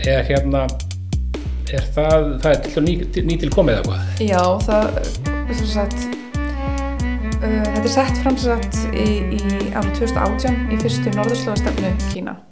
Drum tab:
HH |x-----x-----x-x-x---x---------x-|x-----x-----x-x-x---x-------x---|x-----x-----x-xxxx--x-------o-x-|x-----x-----x-x-x---x-------x---|
SD |------------------------o-------|----------------o---------------|----------------------o-o-------|----------------o---------------|

HH |x-----x-----x-x-x---x---------x-|x-----x-----x-x-x---x-------x---|x-----x-----x-xxxx--x-------o-x-|
SD |------------------------o-------|----------------o---------------|----------------------o-o-------|